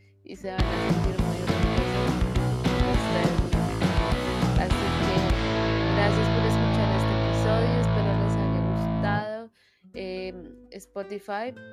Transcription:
0.59 A1 A2 E3 A3, kick, open hi-hat
0.74 A1
0.88 A1 A2 E3, snare, open hi-hat
1.04 kick
1.19 A1 A2 E3, kick, open hi-hat
1.34 A1
1.47 F#2 A2 E3 A3, snare, open hi-hat
1.63 A1, kick
1.76 B1 B2 F#3 B3, kick, open hi-hat
1.94 B1
2.06 B1 B2 F#3, snare, open hi-hat
2.21 B1, kick
2.35 B1 B2 F#3, kick, open hi-hat
2.51 B1
2.64 B1 B2 F#3 B3, snare, open hi-hat
2.80 G#1, kick
2.93 A1 A2 E3 A3, kick, open hi-hat
3.10 A1
3.23 A1 A2 E3, snare, open hi-hat
3.38 kick
3.53 A1 A2 E3, kick, open hi-hat
3.67 A1
3.81 F#2 A2 E3 A3, snare, open hi-hat
3.97 A#1, kick
4.11 B1 B2 F#3 B3, kick, open hi-hat
4.27 B1
4.41 B1 B2 F#3, snare, open hi-hat
4.56 D#2, kick
4.70 E1 E2 B2 E3 B3 E4, kick, open hi-hat
4.86 E1
4.99 E1 E2 B2 E3 B3 E4, snare
5.15 E1, snare
5.27 A1 A2 E3 A3 C#4 E4, kick, crash

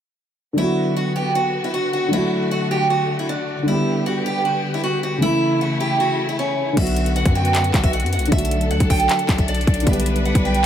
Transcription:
0.53 D3 F#3
0.58 D3 B3 E4 F#4
0.62 F#4
0.96 F#4
1.16 G4
1.35 F#4
1.64 E4
1.74 F#4
1.93 F#4
2.08 D3 F#3
2.13 A3 E4
2.17 F#4
2.51 F#4
2.71 G4
2.90 F#4
3.19 E4
3.29 D4
3.63 D3 G3
3.68 B3 E4 G4
3.72 G4
4.06 F#4
4.26 G4
4.45 F#4
4.74 E4
4.84 F#4
5.03 F#4
5.18 C#3 E3
5.22 C#3 A3 E4
5.27 E4
5.61 F#4
5.80 G4
6.00 F#4
6.29 E4
6.39 C#4
6.73 D3 F#3
6.77 B1 D3 B3 F#4 E5, kick, closed hi-hat, crash
6.82 F#4
6.87 closed hi-hat
6.96 closed hi-hat
7.06 closed hi-hat
7.16 F#5, closed hi-hat
7.26 F#2, kick, closed hi-hat
7.35 G5
7.45 closed hi-hat
7.55 F#5, clap, closed hi-hat
7.64 closed hi-hat
7.74 B1, kick, clap, closed hi-hat
7.84 E5, kick, closed hi-hat
7.93 F#5, closed hi-hat
8.00 F#2, closed hi-hat
8.06 closed hi-hat
8.13 F#5, closed hi-hat
8.17 B1, closed hi-hat
8.26 D3, closed hi-hat
8.30 B1 F#3 A3 D4 A4 E5, kick, closed hi-hat
8.37 F#4, closed hi-hat
8.45 closed hi-hat
8.51 closed hi-hat
8.61 closed hi-hat
8.71 D2 F#5, closed hi-hat
8.80 B1, kick, closed hi-hat
8.90 G5, kick, open hi-hat
9.00 closed hi-hat
9.09 F#5, clap, closed hi-hat
9.19 closed hi-hat
9.29 B1, kick, clap, closed hi-hat
9.38 E5, kick, closed hi-hat
9.48 D5, closed hi-hat
9.55 closed hi-hat
9.61 closed hi-hat
9.67 B1, kick, closed hi-hat
9.74 closed hi-hat
9.80 D3, closed hi-hat
9.85 B1 G3 B3 B4 E5, kick, closed hi-hat
9.91 G4, closed hi-hat
10.00 closed hi-hat
10.06 closed hi-hat
10.16 closed hi-hat
10.25 F#5, closed hi-hat
10.35 B1, kick, closed hi-hat
10.45 G5
10.54 closed hi-hat

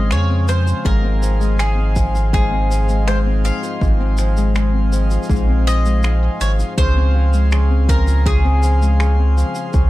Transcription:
Already playing: G#1 F3 G#3 C4 F4 G#4 F5 C6
0.11 F2 C#3 C#5, finger snap, shaker
0.29 C4
0.48 F3 C5, shaker
0.66 F4, shaker
0.85 G#1 G#2 D#4 A#4, kick, shaker
1.03 C4
1.22 F3, shaker
1.40 G#3, shaker
1.59 G#2 G#4, finger snap, shaker
1.77 C4
1.96 F3, kick, shaker
2.15 F4, shaker
2.33 G#2 G#4, kick, shaker
2.51 C4
2.70 F3, shaker
2.89 G#3, shaker
3.07 G#2 C5, finger snap, shaker
3.26 C4
3.44 F3 F5, shaker
3.63 F4, shaker
3.81 G#1 G#2, kick, shaker
4.00 C4
4.18 F3, finger snap, shaker
4.37 G#3, shaker
4.55 G#2, finger snap, shaker
4.74 C4
4.92 F3, shaker
5.11 F4, shaker
5.23 shaker
5.30 A#1 G#2, kick, shaker
5.35 shaker
5.48 C4
5.67 F3 D#5, shaker
5.85 G#3, shaker
6.03 G#2, finger snap, shaker
6.41 G#1 F3 C#5, shaker
6.59 F4, shaker
6.78 C#2 C#3 G#4 C5 F5 C6, kick, shaker
6.96 C4
7.15 F3
7.33 G#3, shaker
7.51 C#3, finger snap, shaker
7.70 C4
7.89 F3 A#4, kick, shaker
8.07 F4, shaker
8.26 C#3 G#4, kick, shaker
8.44 C4
8.63 F3, shaker
8.81 G#3, shaker
9.00 C#3, finger snap, shaker
9.18 C4
9.37 F3, shaker
9.55 F4, shaker
9.73 C#2 C#3, kick, shaker

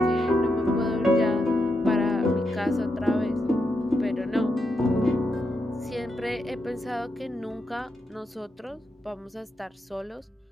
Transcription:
Already playing: E2 F#4
0.28 B3 E4 G4
0.67 G3 B3 E4
1.05 G3 B3 E4 C#5
1.46 B3 E4
1.85 G3 B3 E4
2.23 F#2 B4
2.66 B3 D4
3.06 A3 B3 D4
3.49 A3 B3 D4
3.92 B3 D4
4.35 A3 B3 D4
4.79 B1
4.84 F#2
4.90 F#3
4.95 A3
5.01 B3
5.07 D4

